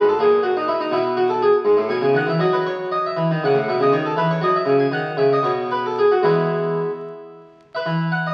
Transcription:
Already playing: G#2
0.08 A4
0.19 A#2 G#4
0.43 F#4
0.57 D#4
0.68 E4
0.81 D#4
0.91 B2 E4
1.17 F#4
1.29 A4
1.42 G#4
1.65 G#2
1.77 A2
1.89 B2 G#5
2.02 C#3
2.14 D#3 F#5
2.27 E3 E5
2.39 F#3 D#5
2.53 B4
2.66 C#5
2.92 D#5
3.06 E5
3.17 E3
3.31 D#3
3.44 C#3 F#5
3.54 A2
3.68 B2 E5
3.80 C#3 D#5
3.92 D#3 C#5
4.06 A4
4.17 E3 B4
4.31 C#5
4.41 F#3 D#5
4.56 E5
4.66 C#3
4.80 G#5
4.92 D#3 F#5
5.17 C#3 E5
5.33 D#5
5.43 B2 C#5
5.71 B4
5.86 A4
5.99 G#4
6.12 F#4
6.23 E3 G#3 B3 E4
7.75 B4 E5
7.86 E3
8.12 F#5
8.27 D#5

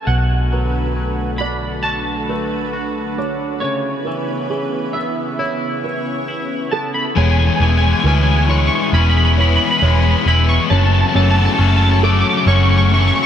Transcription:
0.07 B1 B2 D3 A3 F#4 B4 F#5
0.52 F#3 B4
0.96 F#3
1.38 D4 D5 B5
1.83 F#4 B4 A5
2.29 A3 B4
2.73 F#4
3.18 D4 C#5
3.60 C#3 B3 C#5
3.65 E4 B4
4.05 E3 B4
4.50 E3 G#4
4.93 B3 E5
5.39 E4 C#5
5.84 B4
6.28 E4
6.71 B3 A4 A5
6.94 B5
7.15 E1 E2 E3 G#3 B3 E4 G#4 C#5 G#5
7.23 G#5
7.31 G#5
7.39 G#5
7.47 G#5
7.55 G#5
7.60 E1 E3 G#3 B3 E4 G#4 G#5
7.69 G#5
7.78 G#5
7.85 G#5
7.92 G#5
8.00 G#5
8.04 D2 E3 G#3 B3 C#4 E4 G#4 B4 G#5
8.15 G#5
8.23 G#5
8.30 G#5
8.38 G#5
8.46 E3 G#3 B3 C#5 G#5 C#6
8.51 G#3 E4 G#4
8.58 C#6
8.67 C#6
8.75 C#6
8.82 C#6
8.93 E1 E3 G#3 B3 C#4 E4 G#4 B4 B5
9.02 B5
9.09 B5
9.17 B5
9.25 B5
9.33 B5
9.38 E3 G#3 B3 E4 G#4 C#5 B5
9.47 B5
9.56 B5
9.65 B5
9.71 B5
9.79 E1 E3 G#3 C#5 B5
9.83 B3 E4 G#4 B5
9.94 B5
10.03 B5
10.11 B5
10.18 B5
10.26 E1 E3 G#3 B3 E4 G#4 B5
10.49 C#6
10.70 F#1 F#2 C#3 F#3 A3 C#4 F#4 C#5 E5 A5
10.78 A5
10.85 A5
10.94 A5
11.01 A5
11.08 A5
11.14 F#1 F#2 C#3 E3 F#3 A3 C#4 F#4 C#5 A5
11.23 A5
11.30 A5
11.38 A5
11.45 A5
11.54 A5
11.58 F#1 F#2 C#3 F#3 A3 C#4 F#4 A5
11.68 A5
11.76 A5
11.84 A5
11.91 A5
12.03 F#2 C#3 F#3 A3 C#4 F#4 A4 D6
12.12 D6
12.20 D6
12.29 D6
12.37 D6
12.47 F#1 F#2 C#3 F#3 A3 C#4 F#4 C#5 F#5 C#6
12.55 C#6
12.63 C#6
12.71 C#6
12.78 C#6
12.85 C#6
12.92 F#2 C#3 E3 F#3 A3 C#4 F#4 C#6
13.00 C#6
13.08 C#6
13.15 C#6

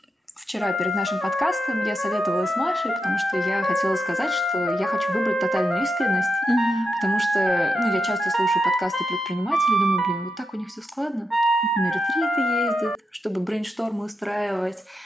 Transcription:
0.60 F5
1.07 D#5
1.21 C#5
1.51 C5
1.98 C#5
2.12 D#5
2.42 E5
2.89 F5
3.03 G5
3.33 C5
3.62 C#5
3.93 C5
4.22 F5
4.68 D#5
4.83 C#5
5.12 C5
5.56 D#5
5.71 F5
6.00 G5
6.43 G#5
6.57 A#5
6.86 G#5
6.93 A#5
6.99 G#5
7.46 G5
7.75 F5
8.20 G#5
8.34 A#5
8.64 B5
8.93 C6
9.52 D6
9.98 B5
11.31 A#5
11.77 G#5
11.91 G5
12.21 F5
12.68 D#5
12.84 D5

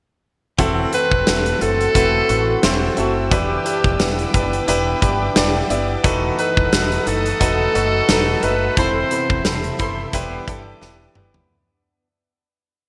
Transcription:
0.58 E1 E3 C4 E4 F#4 A4 F#5 A5 E6, kick, closed hi-hat
0.93 C4 E4 F#4 A4 B4, closed hi-hat
1.11 E1, kick
1.27 E1 A3 C4 E4 F#4 A4, snare, closed hi-hat
1.46 closed hi-hat
1.61 F#1 C4 E4 F#4 A4, closed hi-hat
1.81 closed hi-hat
1.94 E1 A3 C4 E4 F#4 B4, kick, closed hi-hat
2.28 A1 C4 E4 F#4 B4, closed hi-hat
2.63 E1 C4 E4 F#4 C5, snare, closed hi-hat
2.97 F#1 A3 C4 E4 F#4 A4, closed hi-hat
3.31 E1 E3 D4 E4 G4 B4 G5 D6, kick, closed hi-hat
3.65 D4 E4 G4 B4, closed hi-hat
3.84 E1, kick
3.99 E1 B3 D4 E4 G4 B4, snare, closed hi-hat
4.19 closed hi-hat
4.33 F#1 D4 E4 G4 B4, kick, closed hi-hat
4.53 closed hi-hat
4.68 E1 B3 D4 E4 G4 B4, closed hi-hat
5.01 G1 D4 E4 G4 B4 A5, kick, closed hi-hat
5.21 G5
5.35 E1 D4 E4 G4 D5 F#5, snare, closed hi-hat
5.56 G5
5.69 F#1 B3 D4 E4 G4 D5 E5, closed hi-hat
6.04 E1 E3 D#4 F#4 A4 B4 F#5 A5 D#6, kick, closed hi-hat
6.38 D#4 F#4 A4 B4, closed hi-hat
6.57 E1, kick
6.72 E1 A3 D#4 F#4 A4 B4, snare, closed hi-hat
6.92 closed hi-hat
7.06 F#1 D#4 F#4 A4 B4, closed hi-hat
7.26 closed hi-hat
7.40 E1 A3 D#4 F#4 A4 B4, kick, closed hi-hat
7.74 F#1 D#4 F#4 A4 B4, closed hi-hat
8.09 E1 D#4 F#4 A4 B4, snare, closed hi-hat
8.43 F#1 A3 D#4 F#4 A4 B4, closed hi-hat
8.77 E1 E3 C4 E4 A4 C5 E5 B5, kick, closed hi-hat
9.11 C3 B3 E4 A4 B5, closed hi-hat
9.30 E1, kick
9.45 E1 C3 E3 E4 A4 B5, snare, closed hi-hat
9.64 closed hi-hat
9.79 F#1 C3 B3 E4 A4 C5 B5 C6, kick, closed hi-hat
10.13 E1 E3 B3 D4 E4 G4 B4 D6, kick, closed hi-hat
10.47 G1 D4 E4 G4 A4, kick, closed hi-hat
10.81 E1 D4 E4 G4 B4, snare
11.15 F#1 B3 D4 E4 G4 B4, mid tom
11.34 floor tom

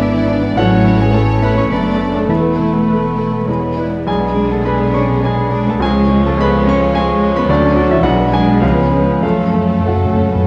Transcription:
Already playing: G#1 G#2 E3 B3 D4 G#4 A4 B4 D5 E5 G#5 A5 B5
0.00 D4 E5
0.14 E4
0.29 D4 D5
0.43 B3
0.56 A1 A2 E3 F#3 A3 C#4 F#4 C#5 F#5 A5
0.70 C#4
0.85 C#4 E4
1.00 G#3 C#4 G#4 G#5
1.13 E3 A3 C#4 A4 C#5 A5
1.27 C#4
1.42 B3 E4 B4 B5
1.57 C#4 C#5 C#6
1.70 F#1 F#2 A3 B3 D4 B4 D5 A5 B5
1.83 D4
1.98 A3 C#4 D4 C#5 D5
2.12 A3 D4 A5
2.17 A4
2.27 E1 E2 E3 A3 B3 E4 B4 E5 B5
2.41 B3
2.58 A3 E4
2.74 B3
2.87 A3 A4 B4
3.03 B3
3.18 E4 A4
3.32 B3 B4
3.46 E2 G#3 B3 C#5 B5
3.62 B3
3.77 E4 B4 D5
3.92 B3
4.06 B1 G#3 D4 G#4 D5 G#5 B5
4.21 B3
4.36 G#3 D4
4.49 A3 B3 A5
4.53 A4
4.64 G#3 B3 G#4 B4 D5 B5
4.79 B3
4.93 C#4 D4 C#5 C#6
5.08 B3
5.22 G#3 D5 G#5 B5
5.26 G#4
5.37 B3
5.52 D4 G#4
5.67 A3 B3 A4 A5
5.80 C#2 F3 G#3 C#4 F4 G#4 C#5 G#5 C#6
5.95 C#4
6.08 F3 G#3
6.23 A3 C#4 A5
6.28 A4
6.38 G#3 B3 G#4 B5
6.42 B4
6.51 C#4
6.66 G#3 C#4 F4 C#5 C#6
6.81 C#4
6.94 F3 G#3 G#4 C#5 G#5 C#6
7.08 C#4
7.22 G#3 F4
7.36 B3 C#4 B4 B5
7.47 D2 D3 F#3 A3 A4 D5 C#6
7.51 D4
7.63 C#4
7.76 C#4 D4 F#4
7.90 E3 C#4 E4 E5
8.03 B1 F#3 G#3 D4 F#4 B4 D5 F#5 B5
8.19 B3
8.33 G#3 D4 G#4 G#5
8.47 B3
8.61 C#2 F3 G#3 B3 C#4 F4 C#5 F5 B5
8.76 B3
8.90 C#4 G#4
9.07 B3
9.21 F#2 F3 A3 F4 A4 C#5 F5 A5
9.39 F#2 C#4
9.47 F#2
9.53 F#2 A3
9.63 F#2
9.69 F#2 C#4
9.79 F#2
9.84 F#2 F#3 A3 A4 C#5 F#5 A5
9.89 F#4
9.96 F#2 C#4
10.04 F#2
10.13 F#2 A3 C#4
10.20 F#2
10.28 F#2 C#4
10.32 F#2 B3
10.43 F#2

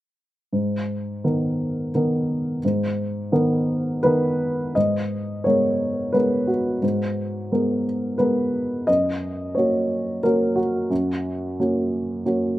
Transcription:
0.53 G#2
1.24 D#3 B3 A#4
1.95 D#3 B3 A#4
2.65 G#2
3.32 D#3 B3 A#4
4.03 D#3 B3 A#4 B4
4.75 G#2 D#5
5.44 G#3 B3 A#4 C#5
6.13 G#3 B3 A#4 B4
6.47 F#4
6.82 G#2
7.52 G#3 B3 A#4
8.18 G#3 B3 A#4 B4
8.87 F#2 D#5
9.55 A#3 C#4 F#4 C#5
10.23 A#3 C#4 F#4 A#4
10.56 F#4
10.90 F#2
11.60 A#3 C#4 F#4
12.26 A#3 C#4 F#4

